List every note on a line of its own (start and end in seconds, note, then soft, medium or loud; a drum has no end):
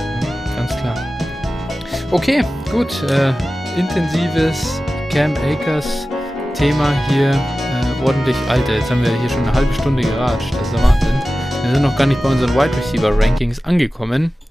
0.00 0.16 G#1 medium
0.00 0.69 D#3 medium
0.00 2.63 G#3 medium
0.00 0.11 B3 loud
0.00 0.68 B3 medium
0.00 0.11 D#4 medium
0.00 0.19 D#4 medium
0.00 0.68 D#4 medium
0.00 0.11 G#4 medium
0.00 0.11 B4 loud
0.00 0.21 G#5 loud
0.21 0.41 B1 medium
0.21 0.42 G#2 medium
0.21 0.35 B3 medium
0.21 0.35 D#4 medium
0.21 0.68 D#4 medium
0.21 0.35 G#4 medium
0.21 0.36 D#5 loud
0.21 0.73 F#5 loud
0.21 snare loud
0.21 closed hi-hat medium
0.45 0.65 C2 medium
0.45 0.66 G#2 medium
0.45 0.59 B3 medium
0.45 0.60 D#4 medium
0.45 0.60 G#4 medium
0.45 0.60 D#5 medium
0.45 kick medium
0.45 closed hi-hat medium
0.69 0.90 C#2 medium
0.69 1.06 B2 medium
0.69 2.65 E3 medium
0.69 0.84 C#4 medium
0.69 2.65 C#4 medium
0.69 0.84 E4 medium
0.69 2.65 E4 medium
0.69 0.84 G#4 medium
0.69 0.85 E5 loud
0.69 0.96 E5 medium
0.69 kick loud
0.69 closed hi-hat medium
0.93 1.33 B1 medium
0.93 1.10 B3 medium
0.93 1.08 C#4 medium
0.93 1.08 E4 medium
0.93 1.09 G#4 medium
0.93 1.09 E5 medium
0.93 1.47 G#5 loud
0.93 closed hi-hat medium
1.18 1.32 C#4 medium
1.18 1.66 C#4 medium
1.18 1.33 E4 medium
1.18 1.33 G#4 medium
1.18 1.33 E5 medium
1.18 snare loud
1.18 closed hi-hat medium
1.33 snare soft
1.42 1.82 A#1 medium
1.42 1.64 F#2 medium
1.42 1.57 C#4 medium
1.42 1.57 E4 medium
1.42 1.57 G#4 medium
1.42 1.58 E5 medium
1.42 1.69 E5 medium
1.42 kick medium
1.42 closed hi-hat medium
1.58 snare soft
1.67 1.81 C#4 medium
1.67 1.82 E4 medium
1.67 2.15 E4 medium
1.67 1.82 G#4 medium
1.67 1.76 B4 medium
1.67 1.77 C#5 medium
1.67 1.82 E5 medium
1.67 2.39 E5 medium
1.67 closed hi-hat medium
1.91 2.12 B1 medium
1.91 2.06 C#4 medium
1.91 2.06 E4 medium
1.91 2.06 G#4 medium
1.91 2.07 E5 loud
1.91 closed hi-hat medium
2.07 snare soft
2.16 2.27 C#2 medium
2.16 2.37 G#2 medium
2.16 2.31 C#4 medium
2.16 2.31 E4 medium
2.16 2.64 E4 medium
2.16 2.31 G#4 loud
2.16 2.32 E5 medium
2.16 snare loud
2.16 closed hi-hat medium
2.41 2.52 C#2 medium
2.41 2.62 F#2 medium
2.41 2.55 C#4 medium
2.41 2.55 E4 medium
2.41 2.56 G#4 medium
2.41 2.56 E5 loud
2.41 kick medium
2.41 closed hi-hat medium
2.54 2.64 D2 medium
2.66 3.01 D#2 medium
2.66 2.86 D#2 medium
2.66 4.61 F#3 medium
2.66 2.80 A#3 medium
2.66 4.61 A#3 medium
2.66 2.80 D#4 medium
2.66 4.61 D#4 medium
2.66 6.56 F#4 medium
2.66 2.80 F#4 medium
2.66 2.93 C#5 medium
2.66 2.81 D#5 loud
2.66 kick loud
2.66 closed hi-hat medium
2.90 3.30 F#2 medium
2.90 3.04 A#3 medium
2.90 3.06 A#3 medium
2.90 3.05 D#4 medium
2.90 3.05 F#4 medium
2.90 3.16 D#5 medium
2.90 3.05 D#5 medium
2.90 closed hi-hat medium
3.14 3.28 A#3 medium
3.14 3.62 C#4 medium
3.14 3.29 D#4 medium
3.14 3.29 F#4 medium
3.14 3.30 A#4 medium
3.14 3.25 A#4 medium
3.14 3.22 C5 medium
3.14 3.39 D#5 medium
3.14 snare loud
3.14 closed hi-hat medium
3.39 3.78 F#2 medium
3.39 3.60 F#2 medium
3.39 3.53 A#3 medium
3.39 3.53 D#4 medium
3.39 3.54 F#4 medium
3.39 3.54 D#5 medium
3.39 3.91 F#5 loud
3.39 kick loud
3.39 closed hi-hat medium
3.63 3.78 A#3 medium
3.63 3.78 D#4 medium
3.63 4.11 D#4 medium
3.63 3.79 F#4 medium
3.63 3.79 D#5 medium
3.63 closed hi-hat medium
3.88 4.09 D#2 medium
3.88 4.02 A#3 loud
3.88 4.03 D#4 loud
3.88 4.03 F#4 medium
3.88 4.03 D#5 loud
3.88 4.14 G#5 loud
3.88 closed hi-hat medium
4.02 snare soft
4.12 4.33 F#2 loud
4.12 4.34 G#2 medium
4.12 4.27 A#3 loud
4.12 4.27 D#4 medium
4.12 4.60 D#4 medium
4.12 4.27 F#4 loud
4.12 4.28 D#5 loud
4.12 4.60 F#5 loud
4.12 snare loud
4.12 closed hi-hat loud
4.37 4.57 F1 loud
4.37 4.59 G#2 medium
4.37 4.51 A#3 medium
4.37 4.52 D#4 medium
4.37 4.52 F#4 medium
4.37 4.52 D#5 medium
4.37 kick medium
4.37 closed hi-hat medium
4.62 4.82 F#1 loud
4.62 4.98 F#2 medium
4.62 6.58 F#3 medium
4.62 4.76 A#3 medium
4.62 6.58 A#3 medium
4.62 4.77 C#4 medium
4.62 6.58 C#4 medium
4.62 4.77 F#4 medium
4.62 6.07 C#5 medium
4.62 4.77 C#5 medium
4.62 kick loud
4.62 closed hi-hat medium
4.86 5.26 G#1 medium
4.86 5.01 A#3 medium
4.86 5.02 A#3 medium
4.86 5.01 C#4 medium
4.86 5.01 F#4 medium
4.86 5.02 C#5 medium
4.86 kick medium
4.86 closed hi-hat medium
5.10 5.25 A#3 medium
5.10 5.25 C#4 medium
5.10 5.59 C#4 medium
5.10 5.26 F#4 medium
5.10 5.26 C#5 medium
5.10 snare loud
5.10 closed hi-hat medium
5.25 snare soft
5.35 5.55 F#1 medium
5.35 5.57 E2 medium
5.35 5.50 A#3 medium
5.35 5.50 C#4 medium
5.35 5.50 F#4 medium
5.35 5.51 A#4 loud
5.35 kick medium
5.35 closed hi-hat medium
5.49 snare soft
5.59 5.74 A#3 medium
5.59 5.74 C#4 medium
5.59 6.08 C#4 medium
5.59 5.96 F#4 medium
5.59 5.75 F#4 medium
5.59 5.96 A#4 loud
5.59 5.96 C#5 loud
5.59 5.75 C#5 medium
5.84 5.99 A#3 loud
5.84 5.99 C#4 loud
5.84 5.99 F#4 loud
5.84 6.00 C#5 loud
6.09 6.30 F#2 medium
6.09 6.24 A#3 loud
6.09 6.57 A#3 medium
6.09 6.24 C#4 loud
6.09 6.24 F#4 loud
6.09 6.25 C#5 loud
6.33 6.55 E2 medium
6.33 6.48 A#3 medium
6.33 6.48 C#4 medium
6.33 6.48 F#4 medium
6.33 6.49 G#4 loud
6.58 6.88 B1 medium
6.58 6.94 B2 medium
6.58 8.54 F#3 medium
6.58 6.72 B3 loud
6.58 8.54 B3 medium
6.58 6.73 D#4 loud
6.58 7.29 D#4 loud
6.58 8.54 D#4 medium
6.58 7.29 F#4 loud
6.58 6.73 F#4 loud
6.58 6.73 A#4 loud
6.58 7.29 B4 loud
6.58 6.74 D#5 loud
6.58 kick loud
6.58 crash medium
6.71 closed hi-hat medium
6.83 6.97 B3 medium
6.83 6.98 B3 medium
6.83 6.97 D#4 medium
6.83 6.98 F#4 medium
6.83 6.98 A#4 medium
6.83 6.98 C#5 medium
6.83 6.99 F#5 loud
6.83 kick medium
6.83 closed hi-hat medium
6.96 7.06 G#1 loud
6.96 7.37 G#5 loud
7.07 7.22 B3 medium
7.07 7.54 C#4 medium
7.07 7.22 D#4 medium
7.07 7.22 F#4 medium
7.07 7.22 A#4 medium
7.07 7.23 D#5 medium
7.07 snare loud
7.07 closed hi-hat medium
7.21 muted fingered electric bass stroke soft
7.31 7.71 A#1 medium
7.31 7.53 F#2 medium
7.31 7.46 B3 medium
7.31 7.46 D#4 medium
7.31 7.52 D#4 medium
7.31 7.46 F#4 medium
7.31 7.53 F#4 medium
7.31 7.53 A#4 medium
7.31 7.47 A#4 medium
7.31 7.47 D#5 medium
7.31 closed hi-hat medium
7.36 7.84 F#5 loud
7.47 snare soft
7.56 7.71 B3 medium
7.56 7.71 D#4 medium
7.56 8.04 D#4 loud
7.56 7.71 F#4 medium
7.56 7.77 F#4 medium
7.56 7.71 A#4 medium
7.56 7.77 A#4 medium
7.56 7.78 C#5 loud
7.56 7.72 D#5 loud
7.56 closed hi-hat medium
7.81 8.01 B1 medium
7.81 7.95 B3 medium
7.81 7.96 D#4 medium
7.81 8.02 D#4 medium
7.81 7.96 F#4 medium
7.81 8.02 F#4 medium
7.81 7.96 A#4 medium
7.81 8.01 B4 medium
7.81 7.96 F#5 medium
7.81 8.00 F#5 medium
7.81 kick loud
7.81 closed hi-hat medium
7.96 snare soft
8.00 8.10 E5 medium
8.05 8.26 D#2 medium
8.05 8.27 G#2 medium
8.05 8.20 B3 medium
8.05 8.20 D#4 medium
8.05 8.53 D#4 medium
8.05 8.42 D#4 medium
8.05 8.20 F#4 medium
8.05 8.42 F#4 medium
8.05 8.20 A#4 medium
8.05 8.42 A#4 loud
8.05 8.59 D#5 loud
8.05 8.21 F#5 medium
8.05 snare loud
8.05 closed hi-hat medium
8.30 8.51 C2 loud
8.30 8.51 G#2 medium
8.30 8.44 B3 medium
8.30 8.44 D#4 medium
8.30 8.45 F#4 medium
8.30 8.45 A#4 medium
8.30 8.45 D#5 medium
8.30 open hi-hat soft
8.54 8.84 C#2 loud
8.54 8.91 B2 medium
8.54 10.50 G#3 medium
8.54 8.69 B3 medium
8.54 13.38 B3 medium
8.54 8.69 C#4 medium
8.54 12.44 C#4 medium
8.54 8.69 E4 loud
8.54 9.25 E4 medium
8.54 12.44 E4 medium
8.54 9.25 G#4 loud
8.54 8.69 G#4 medium
8.54 9.25 B4 loud
8.54 9.06 B4 medium
8.54 8.70 C#5 loud
8.54 kick loud
8.54 closed hi-hat medium
8.79 8.93 B3 medium
8.79 8.95 B3 medium
8.79 8.94 C#4 medium
8.79 8.94 E4 medium
8.79 8.94 G#4 medium
8.79 8.95 E5 medium
8.79 kick medium
8.79 closed hi-hat medium
8.93 9.03 B1 medium
9.04 9.18 B3 medium
9.04 9.18 C#4 medium
9.04 9.51 C#4 medium
9.04 9.19 E4 medium
9.04 9.19 G#4 medium
9.04 9.19 C#5 medium
9.04 snare loud
9.04 closed hi-hat medium
9.18 muted fingered electric bass stroke soft
9.18 snare soft
9.28 9.49 C#2 medium
9.28 9.50 F#2 medium
9.28 9.42 B3 medium
9.28 9.43 C#4 medium
9.28 9.49 C#4 medium
9.28 9.43 E4 medium
9.28 9.49 E4 medium
9.28 9.43 G#4 medium
9.28 9.49 G#4 loud
9.28 9.43 C#5 loud
9.28 closed hi-hat medium
9.43 snare soft
9.53 9.73 C#3 loud
9.53 9.67 B3 loud
9.53 9.67 C#4 loud
9.53 9.68 E4 loud
9.53 10.00 E4 medium
9.53 9.74 E4 medium
9.53 9.68 G#4 loud
9.53 9.74 G#4 loud
9.53 9.68 C#5 loud
9.53 9.74 C#5 loud
9.53 kick medium
9.53 closed hi-hat medium
9.78 9.98 G#1 medium
9.78 9.92 B3 medium
9.78 9.92 C#4 medium
9.78 9.92 E4 medium
9.78 9.99 E4 medium
9.78 9.92 G#4 medium
9.78 9.99 G#4 medium
9.78 9.98 B4 medium
9.78 9.92 E5 loud
9.78 kick loud
9.78 closed hi-hat medium
10.02 10.13 B1 medium
10.02 10.23 G#2 medium
10.02 10.16 B3 medium
10.02 10.16 C#4 medium
10.02 10.49 E4 medium
10.02 10.38 E4 medium
10.02 10.17 E4 medium
10.02 10.38 G#4 medium
10.02 10.17 G#4 medium
10.02 10.38 B4 medium
10.02 10.17 C#5 loud
10.02 snare loud
10.02 closed hi-hat medium
10.27 10.37 E1 loud
10.27 10.47 F#2 medium
10.27 10.41 B3 medium
10.27 10.41 C#4 medium
10.27 10.41 E4 medium
10.27 10.42 G#4 medium
10.27 10.42 C#5 loud
10.27 kick medium
10.27 closed hi-hat medium
10.40 10.50 F1 loud
10.40 closed hi-hat soft
10.52 10.80 F#1 loud
10.52 10.87 F#2 loud
10.52 13.38 F#3 medium
10.52 10.65 B3 loud
10.52 10.66 C#4 loud
10.52 10.66 E4 loud
10.52 10.66 F#4 loud
10.52 10.66 C#5 loud
10.52 kick loud
10.52 closed hi-hat medium
10.64 closed hi-hat medium
10.77 10.90 B3 medium
10.77 10.92 B3 medium
10.77 10.90 C#4 medium
10.77 10.90 E4 medium
10.77 10.91 F#4 medium
10.77 10.91 C#5 medium
10.77 10.92 F#5 loud
10.77 kick medium
10.77 closed hi-hat medium
10.90 10.99 E1 medium
10.90 11.24 G#5 loud
11.01 11.14 B3 medium
11.01 11.15 C#4 medium
11.01 11.47 C#4 medium
11.01 11.15 E4 medium
11.01 11.15 F#4 medium
11.01 11.15 C#5 medium
11.01 snare loud
11.01 closed hi-hat medium
11.14 muted fingered electric bass stroke medium
11.14 snare soft
11.25 11.64 F#1 medium
11.25 11.45 F#2 medium
11.25 11.39 B3 medium
11.25 11.39 C#4 medium
11.25 11.39 E4 medium
11.25 11.39 F#4 medium
11.25 11.40 C#5 medium
11.25 11.71 F#5 loud
11.25 closed hi-hat medium
11.39 snare soft
11.50 11.63 B3 medium
11.50 11.64 C#4 medium
11.50 11.64 E4 medium
11.50 11.97 E4 medium
11.50 11.64 F#4 medium
11.50 11.64 C#5 loud
11.50 closed hi-hat medium
11.74 12.00 G#1 medium
11.74 11.88 B3 medium
11.74 11.88 C#4 medium
11.74 11.88 E4 medium
11.74 11.88 F#4 medium
11.74 11.89 E5 loud
11.74 11.99 F#5 loud
11.74 kick medium
11.74 closed hi-hat medium
11.88 snare soft
11.98 12.18 A#1 medium
11.98 12.19 G#2 medium
11.98 12.12 B3 medium
11.98 12.12 C#4 medium
11.98 12.13 E4 medium
11.98 12.46 E4 medium
11.98 12.13 F#4 medium
11.98 12.13 C#5 medium
11.98 12.46 D#5 loud
11.98 snare loud
11.98 closed hi-hat loud
12.23 12.43 A#1 loud
12.23 12.43 G#2 medium
12.23 12.37 B3 medium
12.23 12.37 C#4 medium
12.23 12.37 E4 medium
12.23 12.37 F#4 medium
12.23 12.38 C#5 medium
12.23 open hi-hat medium
12.47 12.76 B1 loud
12.47 12.82 B2 medium
12.47 12.61 B3 medium
12.47 12.61 D#4 medium
12.47 12.62 F#4 loud
12.47 12.62 A#4 medium
12.47 12.93 B4 medium
12.47 13.38 D#5 medium
12.47 12.62 D#5 loud
12.47 kick loud
12.47 closed hi-hat medium
12.60 closed hi-hat medium
12.71 12.85 B3 medium
12.71 12.87 B3 medium
12.71 12.86 D#4 medium
12.71 12.86 F#4 medium
12.71 12.86 A#4 medium
12.71 12.86 D#5 medium
12.71 kick medium
12.71 closed hi-hat medium
12.85 12.94 A#1 medium
12.96 13.10 B3 medium
12.96 13.38 C#4 medium
12.96 13.10 D#4 medium
12.96 13.10 F#4 medium
12.96 13.11 A#4 medium
12.96 13.11 D#5 medium
12.96 snare loud
12.96 closed hi-hat medium
13.10 muted fingered electric bass stroke soft
13.10 snare soft
13.20 13.38 B1 medium
13.20 13.38 F#2 medium
13.20 13.34 B3 medium
13.20 13.34 D#4 medium
13.20 13.35 F#4 medium
13.20 13.35 A#4 medium
13.20 13.35 D#5 loud
13.20 closed hi-hat medium
13.35 snare soft